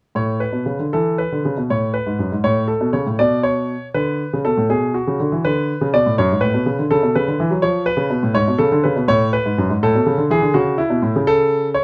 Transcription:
0.15 0.43 A2 medium
0.15 0.41 C#5 medium
0.40 0.84 B4 medium
0.53 0.65 B2 medium
0.66 0.78 C#3 medium
0.79 0.92 D3 medium
0.93 1.20 E3 medium
0.93 1.18 A4 medium
1.18 1.60 B4 medium
1.32 1.43 D3 medium
1.45 1.56 C#3 medium
1.57 1.68 B2 medium
1.70 1.96 A2 medium
1.70 1.90 C#5 medium
1.94 2.36 B4 medium
2.07 2.18 G#2 medium
2.19 2.30 F#2 medium
2.32 2.43 G#2 medium
2.44 2.71 A2 medium
2.44 2.65 C#5 medium
2.68 2.89 A4 medium
2.81 2.93 B2 medium
2.93 3.05 C#3 medium
2.93 3.15 C#5 medium
3.06 3.18 A2 medium
3.19 3.73 B2 medium
3.19 3.40 D5 medium
3.43 3.86 C#5 medium
3.94 4.21 D3 medium
3.94 4.37 B4 medium
4.33 4.44 C#3 medium
4.45 4.57 B2 medium
4.45 4.66 A4 medium
4.57 4.69 A2 medium
4.69 4.96 B2 medium
4.69 4.94 G#4 medium
4.94 5.44 F#4 medium
5.07 5.19 C#3 medium
5.20 5.31 D3 medium
5.32 5.43 E3 medium
5.45 5.71 D3 medium
5.45 5.86 B4 medium
5.81 5.93 C#3 medium
5.93 6.05 B2 medium
5.93 6.14 D5 medium
6.06 6.17 A2 medium
6.18 6.29 F#2 medium
6.18 6.42 C#5 loud
6.32 6.42 G#2 medium
6.41 6.53 A2 medium
6.41 6.83 B4 medium
6.54 6.65 B2 medium
6.66 6.78 C#3 medium
6.79 6.90 D3 medium
6.91 7.02 C#3 medium
6.91 7.15 A4 medium
7.03 7.14 B2 medium
7.15 7.27 C#3 medium
7.15 7.56 B4 medium
7.28 7.39 D3 medium
7.40 7.51 E3 medium
7.50 7.62 F#3 medium
7.62 7.89 F3 medium
7.62 7.83 C#5 medium
7.86 8.35 B4 medium
7.97 8.09 C#3 medium
8.10 8.22 B2 medium
8.23 8.35 A2 medium
8.34 8.47 G#2 medium
8.34 8.56 C#5 loud
8.48 8.59 B2 medium
8.58 8.71 C#3 medium
8.58 8.83 A4 medium
8.72 8.83 D3 medium
8.84 8.96 C#3 medium
8.84 9.08 B4 medium
8.96 9.08 B2 medium
9.08 9.35 A2 medium
9.08 9.29 C#5 loud
9.33 9.74 B4 medium
9.46 9.57 G#2 medium
9.58 9.69 F#2 medium
9.70 9.81 G#2 medium
9.83 9.93 A2 medium
9.83 10.22 A4 loud
9.95 10.05 B2 medium
10.06 10.17 C#3 medium
10.18 10.28 D3 medium
10.30 10.41 E3 medium
10.30 10.54 G#4 medium
10.42 10.53 D3 medium
10.54 10.80 C#3 medium
10.54 10.78 F#4 medium
10.78 11.19 E4 medium
10.90 11.01 B2 medium
11.02 11.13 A2 medium
11.16 11.75 C#3 medium
11.27 11.67 A4 loud
11.74 11.83 C#5 loud

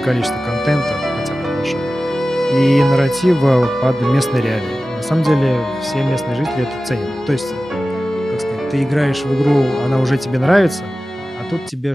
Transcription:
0.00 0.19 C#2 medium
0.00 0.24 C#3 soft
0.00 0.24 F#3 soft
0.00 0.24 A#3 soft
0.00 0.19 C#4 medium
0.00 0.24 E4 medium
0.00 0.22 F#4 medium
0.00 0.25 C#5 medium
0.00 0.24 E5 medium
0.20 2.76 D2 medium
0.20 1.00 F#4 medium
0.20 1.44 D5 medium
0.20 0.99 D5 medium
0.20 1.03 F#5 medium
0.45 0.76 B3 soft
0.64 0.96 F#3 soft
0.85 1.16 D3 soft
1.03 1.35 F#3 soft
1.03 1.41 E4 medium
1.03 1.43 E5 medium
1.24 1.56 D3 soft
1.42 1.78 B3 soft
1.42 2.77 D4 medium
1.42 4.03 B4 medium
1.42 2.76 B4 medium
1.42 2.80 D5 medium
1.65 2.01 F#3 soft
1.87 2.24 D3 soft
2.10 2.48 F#3 soft
2.35 2.71 B3 soft
2.57 2.79 F#3 soft
2.79 5.21 B1 medium
2.79 3.59 B4 medium
2.79 3.59 G#5 medium
2.79 3.62 B5 loud
3.02 3.35 B3 soft
3.23 3.55 G#3 soft
3.43 3.75 B2 soft
3.63 3.95 G#3 soft
3.63 4.01 D5 medium
3.63 4.03 D6 medium
3.85 4.16 B2 soft
4.02 4.35 B3 soft
4.02 4.41 G#4 medium
4.02 5.22 C#5 medium
4.02 5.25 C#6 medium
4.24 4.55 D4 soft
4.41 4.75 G#3 soft
4.41 4.84 F#4 medium
4.65 4.97 B2 soft
4.83 5.17 B3 medium
4.83 5.26 E4 medium
5.05 5.25 G#3 soft
5.24 6.43 C2 medium
5.24 6.45 D#4 medium
5.24 6.02 C5 medium
5.24 6.02 G#5 medium
5.24 6.06 C6 loud
5.47 5.78 G#3 soft
5.67 5.98 F#3 soft
5.87 6.18 C3 soft
6.06 6.38 F#3 soft
6.06 6.44 A#4 medium
6.06 6.46 A#5 medium
6.28 6.47 C3 soft
6.45 7.67 C#2 medium
6.45 6.89 F4 medium
6.45 7.67 G#4 medium
6.45 7.67 F5 medium
6.45 7.70 G#5 medium
6.67 6.99 G#3 soft
6.87 7.20 F3 soft
6.87 7.30 G#4 medium
7.07 7.41 G#2 soft
7.29 7.63 F3 soft
7.29 7.74 B4 medium
7.50 7.71 G#2 soft
7.70 8.98 F#2 medium
7.70 8.54 C#4 medium
7.70 8.54 A4 medium
7.70 9.02 A4 medium
7.70 8.57 C#5 medium
7.94 8.28 A3 soft
8.16 8.49 F#3 soft
8.37 8.71 C#3 soft
8.58 8.93 F#3 soft
8.58 8.99 D4 medium
8.58 9.02 D5 medium
8.80 9.02 C#3 soft
9.01 10.38 C#2 soft
9.01 9.44 C#4 medium
9.01 10.41 G#4 medium
9.01 9.44 G#4 soft
9.01 9.46 C#5 medium
9.25 9.61 B3 soft
9.47 9.84 G#3 soft
9.47 10.38 F4 medium
9.47 10.39 C#5 medium
9.47 10.42 F5 medium
9.70 10.08 G#2 soft
9.94 10.32 G#3 soft
10.18 10.42 G#2 soft
10.42 11.69 F#2 soft
10.42 11.69 F#4 medium
10.42 11.69 F#4 soft
10.42 11.69 C#5 soft
10.42 11.69 F#5 medium
10.68 11.06 A3 soft
10.92 11.31 F#3 soft
11.17 11.55 C#3 soft
11.42 11.69 F#3 soft
11.66 11.69 C#3 soft

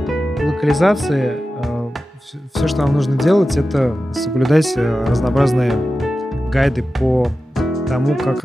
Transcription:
0.00 0.55 A3 medium
0.00 0.56 C#4 medium
0.00 0.56 D#4 medium
0.00 0.56 F#4 medium
0.06 0.34 D#2 medium
0.06 0.40 B4 loud
0.06 cajon slap soft
0.37 0.54 E2 medium
0.37 1.02 A4 loud
0.37 cajon bass medium
0.68 0.97 D#2 medium
0.68 1.74 A3 medium
0.68 1.75 C#4 medium
0.68 1.75 D#4 medium
0.68 1.75 G#5 medium
0.68 cajon slap loud
1.00 1.08 F#4 medium
1.00 cajon bass medium
1.21 2.10 G#4 medium
1.31 cajon slap soft
1.63 cajon bass loud
1.95 cajon slap loud
2.55 2.84 C#2 medium
2.55 3.10 G#3 medium
2.55 3.10 B3 medium
2.55 3.10 D#4 medium
2.55 3.11 E4 loud
2.55 cajon bass loud
2.87 cajon bass medium
3.18 4.24 G#3 medium
3.18 4.24 B3 medium
3.18 4.25 D#4 medium
3.18 4.25 E4 medium
3.18 cajon slap loud
3.50 3.78 D#2 loud
3.50 cajon bass medium
3.81 4.10 E2 medium
3.81 cajon slap medium
4.13 4.65 E4 medium
4.13 cajon slap soft
4.45 cajon slap loud
4.64 4.77 F#4 medium
4.76 5.03 A#1 medium
4.76 5.21 G#4 medium
5.06 5.35 B1 loud
5.06 5.60 A3 medium
5.06 5.60 C#4 medium
5.06 5.61 D#4 medium
5.06 5.61 F#4 medium
5.06 cajon bass loud
5.21 5.35 F#4 medium
5.21 cajon slap soft
5.37 5.54 B1 medium
5.37 5.97 F#4 medium
5.37 cajon bass medium
5.68 5.97 C#2 medium
5.68 6.74 A3 medium
5.68 6.75 C#4 medium
5.68 6.75 D#4 medium
5.68 6.75 A4 medium
5.68 cajon slap loud
6.00 7.22 A4 medium
6.00 cajon bass medium
6.31 6.60 B1 medium
6.31 cajon slap soft
6.63 6.91 D#2 medium
6.63 cajon bass medium
6.95 7.23 D2 medium
6.95 cajon slap loud
7.25 7.53 D#2 medium
7.25 cajon bass medium
7.56 7.85 E2 medium
7.56 8.10 G#3 medium
7.56 8.10 B3 medium
7.56 8.09 E4 medium
7.56 8.11 F#4 medium
7.56 8.11 D#5 medium
7.56 cajon bass loud
7.56 maracas medium
7.75 maracas soft
7.87 cajon bass medium
7.87 maracas soft
8.05 8.40 F#4 medium
8.05 maracas soft
8.18 8.40 F#3 medium
8.18 8.40 B3 medium
8.18 8.40 D#4 medium
8.18 8.40 F#4 medium
8.18 cajon slap loud
8.18 maracas medium
8.36 maracas soft

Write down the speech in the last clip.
локализации, все, что вам нужно делать, это соблюдать а, разнообразные гайды по тому, как